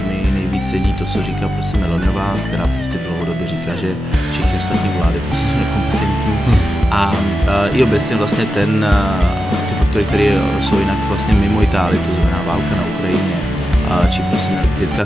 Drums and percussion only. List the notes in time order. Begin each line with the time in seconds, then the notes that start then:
0.24 kick
0.55 open hi-hat
0.84 kick
1.15 snare, open hi-hat
1.30 snare
1.75 kick, open hi-hat
2.05 kick
2.34 snare, open hi-hat
2.65 kick
4.14 kick, crash
4.44 kick
4.74 snare, crash
5.04 kick
5.34 crash
5.94 snare, crash
6.53 kick, crash
6.83 kick
7.13 snare, crash
7.42 kick, snare
7.72 crash
8.32 snare, crash
8.92 kick, crash
9.22 kick
9.52 snare, crash
9.82 kick
10.12 crash
10.72 snare, crash
11.19 snare
11.32 kick, crash
11.63 kick
11.93 snare, crash
12.23 kick, snare
12.54 crash
13.14 snare, crash
13.59 snare
13.73 kick, crash
14.03 kick
14.33 snare, crash
14.64 kick, snare
14.94 crash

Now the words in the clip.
mi nejvíc sedí to, co říká prostě Meloniová, která prostě dlouhodobě říká, že všichni ostatní vlády prostě jsou nekompetentní. Hmm. A, a i obecně vlastně ten, ty faktory, které jsou jinak vlastně mimo Itálii, to znamená válka na Ukrajině, a, či prostě energetická